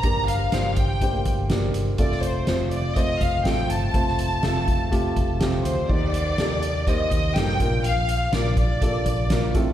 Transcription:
<<
  \new Staff \with { instrumentName = "Violin section" } { \time 4/4 \key f \mixolydian \tempo 4 = 123 bes''8 f''4 g''4 r4. | d''8 c''4 d''8 ees''8 f''8 g''8 a''8~ | a''2. r8 c''8 | d''2 ees''4 g''4 |
f''4 d''8 d''2 r8 | }
  \new Staff \with { instrumentName = "Upright piano" } { \time 4/4 \key f \mixolydian <bes d' g' bes'>4 <bes d' g' c''>4 <a bes d' g' c''>4 <bes d' g' bes'>4 | <a c' f' a'>4 <a c' f' c''>4 <a c' f' c''>4 <a c' f' a'>4 | <a c' f' c''>4 <a c' f' a'>4 <a c' f' g'>4 <a c' f' g'>4 | <bes ees' g' bes'>4 <bes ees' g' a'>4 <bes ees' g' c''>4 <bes ees' g' a'>8 <bes d' f' bes'>8~ |
<bes d' f' bes'>8. r16 <bes d' f' bes'>4 <bes d' f' a'>4 <bes d' f' bes'>8 <a c' f' a'>8 | }
  \new Staff \with { instrumentName = "Upright piano" } { \clef bass \time 4/4 \key f \mixolydian g,4. r2 r8 | r1 | r1 | ees4. r2 bes,8~ |
bes,4 r2 r8 a,8 | }
  \new Staff \with { instrumentName = "Fingered electric bass" } { \clef bass \time 4/4 \key f \mixolydian g,,4 g,,4. g,,4 g,,8 | f,,4 f,,4. f,,8 a,,8 g,,8 | f,,4 f,,4. f,,4 d,8 | ees,4 ees,4. ees,8 g,8 bes,,8 |
bes,,4 bes,,4. bes,,4 a,,8 | }
  \new DrumStaff \with { instrumentName = "Drums" } \drummode { \time 4/4 <hh bd>8 hh8 <hh sn>8 <hh bd>8 <hh bd>8 <hh bd>8 <hh sn>8 hh8 | <hh bd>16 sn16 hh8 <hh sn>8 hh8 <hh bd>8 <hh bd>8 <hh sn>8 hh8 | <hh bd>16 sn16 hh8 <hh sn>8 <hh bd>8 <hh bd>8 <hh bd>8 <hh sn>8 hh8 | <cymc bd>8 hh8 <hh sn>8 hh8 <hh bd>8 <hh bd>8 <hh sn>8 <hh bd>8 |
hh8 hh8 <hh sn>8 <hh bd>8 <hh bd>8 <hh bd>8 <hh sn>8 <hh bd>8 | }
>>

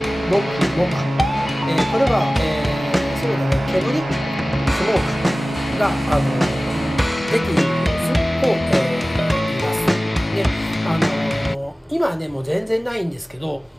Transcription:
<<
  \new Staff \with { instrumentName = "Clean electric guitar" } { \time 4/4 \key a \lydian \tempo 4 = 104 a'4 r4 a''8 b''16 ais''16 a''16 gis''16 fis''16 gis''16 | a''2. r4 | r1 | b'4 cis''8 dis''8 e''4 e''8. dis''16 |
cis''8 a'4 r2 r8 | }
  \new Staff \with { instrumentName = "Overdriven electric guitar" } { \time 4/4 \key a \lydian <cis e a cis'>8 <cis e a cis'>16 <e a cis'>16 <cis e a cis'>4~ <cis e a cis'>16 <e a cis'>16 <cis e a cis'>8 <cis e a cis'>8 <cis e a cis'>16 <e a cis'>16 | <cis e a cis'>8 <cis e a cis'>16 <e a cis'>16 <cis e a cis'>4~ <cis e a cis'>16 <e a cis'>16 <cis e a cis'>8 <cis e a cis'>8 <cis e a cis'>16 <e a cis'>16 | <cis e a cis' a'>4. <cis e a cis' a'>4. <cis e a cis' a'>4 | <e gis b e'>8 <e gis b e'>8 <e gis b e'>8 <e gis b e'>8 <e gis b e'>8 <e gis b e'>8 <e gis b e'>8 <e gis b e'>8 |
<a, e a cis' e'>8 <a, e a cis' e'>8 <a, e a cis' e'>8 <a, e a cis' e'>8 <a, e a cis' e'>8 <a, e a cis' e'>8 <a, e a cis' e'>8 <a, e a cis' e'>8 | }
  \new Staff \with { instrumentName = "Overdriven electric guitar" } { \time 4/4 \key a \lydian <cis e a cis'>8 <cis e a cis'>16 <e a cis'>16 <cis e a cis'>8 <cis e a cis'>16 <e a cis'>8 <e a cis'>8 <e a cis'>16 <cis e a cis'>16 <e a cis'>16 <cis e a cis'>16 <e a cis'>16 | <cis e a cis'>8 <cis e a cis'>16 <e a cis'>16 <cis e a cis'>8 <cis e a cis'>16 <e a cis'>8 <e a cis'>8 <e a cis'>16 <cis e a cis'>16 <e a cis'>16 <cis e a cis'>16 <e a cis'>16 | <cis e a cis'>2 <cis e a cis'>2 | r1 |
r1 | }
  \new Staff \with { instrumentName = "Picked electric bass" } { \clef bass \time 4/4 \key a \lydian cis,8 cis8 cis,8 cis8 cis,8 cis8 cis,16 r16 cis8 | cis,8 cis8 cis,8 cis8 cis,8 cis8 cis,16 r16 dis,16 cis,16 | cis,16 r16 cis16 cis,16 cis8 cis,16 cis16 cis,8 cis8 cis,8 dis,8 | e,16 r16 e16 e,16 e8 e,16 e16 e,8 e16 e,16 e8 e,16 e16 |
a,,16 r16 a,16 a,,16 a,8 a,,16 a,16 a,,8 a,16 a,,16 a,8 a,,16 a,,16 | }
  \new DrumStaff \with { instrumentName = "Drums" } \drummode { \time 4/4 cymr8 <cymr sn>8 <cymr sn>8 cymr8 <bd cymr>16 sn16 cymr8 <cymr sn>8 <bd cymr>8 | <bd cymr>8 <bd cymr>8 <cymr sn>8 cymr8 <bd cymr>16 sn16 cymr8 sn8 toml16 tomfh16 | <cymc bd>8 <hho bd>8 <hho sn>8 hho8 hho8 <hho bd>8 <hho sn>8 hho8 | <cymc bd>8 <cymr sn>8 <cymr sn>8 <bd cymr>8 <bd cymr>8 cymr8 <cymr sn>8 cymr16 bd16 |
<bd cymr>8 <cymr sn>8 <cymr sn>8 <bd cymr>8 <bd cymr>8 cymr8 <cymr sn>8 cymr16 bd16 | }
>>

